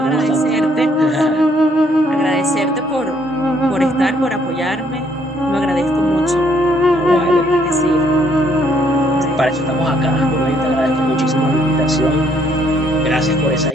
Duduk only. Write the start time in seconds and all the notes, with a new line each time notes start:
Already playing: C4
0.12 D#4
2.07 C#4
3.01 C4
5.34 C#4
5.83 D#4
6.26 F4
7.70 D#4
8.64 C#4
9.60 C4
11.55 D#4
12.53 D#4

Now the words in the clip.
agradecerte. agradecerte por, por estar, por apoyarme. Lo agradezco mucho. No, vale. De verdad que sí. Para eso estamos acá. Yo más bien te agradezco muchísimo la invitación. Gracias por esa